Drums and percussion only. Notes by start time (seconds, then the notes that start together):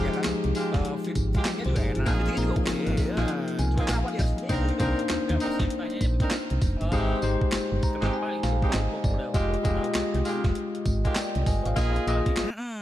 0.13 closed hi-hat
0.24 snare, clap, closed hi-hat, tambourine
0.44 closed hi-hat
0.55 open hi-hat, tambourine
0.74 kick, snare, closed hi-hat
0.85 closed hi-hat
1.05 closed hi-hat
1.15 kick, closed hi-hat, tambourine
1.35 kick, closed hi-hat
1.45 snare, clap, closed hi-hat, tambourine
1.64 closed hi-hat
1.76 kick, open hi-hat, tambourine
1.95 closed hi-hat
2.06 kick, closed hi-hat, tambourine
2.26 closed hi-hat
2.37 closed hi-hat, tambourine
2.56 kick, closed hi-hat
2.67 snare, clap, closed hi-hat, tambourine
2.87 closed hi-hat
2.97 kick, open hi-hat, tambourine
3.17 snare, closed hi-hat
3.28 closed hi-hat
3.48 closed hi-hat
3.59 closed hi-hat, tambourine
3.78 kick, closed hi-hat
3.88 snare, clap, closed hi-hat, tambourine
4.08 closed hi-hat
4.19 kick, open hi-hat, tambourine
4.38 closed hi-hat
4.49 kick, closed hi-hat, tambourine
4.69 closed hi-hat
4.79 kick, closed hi-hat, tambourine
4.99 closed hi-hat
5.09 snare, clap, closed hi-hat, tambourine
5.29 closed hi-hat
5.40 open hi-hat, tambourine
5.60 kick, snare, closed hi-hat
5.70 closed hi-hat
5.90 closed hi-hat
6.01 kick, closed hi-hat, tambourine
6.20 kick, closed hi-hat
6.31 snare, clap, closed hi-hat, tambourine
6.50 closed hi-hat
6.61 kick, open hi-hat, tambourine
6.81 closed hi-hat
6.92 kick, tambourine
7.22 tambourine
7.41 kick
7.52 snare, clap, tambourine
7.82 kick, tambourine
8.02 snare
8.43 snare, tambourine
8.62 kick
8.73 snare, clap, tambourine
9.04 kick, tambourine
9.34 kick, closed hi-hat, tambourine
9.54 closed hi-hat
9.65 kick, closed hi-hat, tambourine
9.84 closed hi-hat
9.95 snare, clap, closed hi-hat, tambourine
10.14 closed hi-hat
10.25 open hi-hat, tambourine
10.44 kick, snare, closed hi-hat
10.55 closed hi-hat
10.75 closed hi-hat
10.86 kick, closed hi-hat, tambourine
11.05 kick, closed hi-hat
11.15 snare, clap, closed hi-hat, tambourine
11.35 closed hi-hat
11.46 kick, open hi-hat, tambourine
11.65 closed hi-hat
11.76 kick, closed hi-hat, tambourine
11.96 closed hi-hat
12.07 closed hi-hat, tambourine
12.26 kick, closed hi-hat
12.37 snare, clap, closed hi-hat, tambourine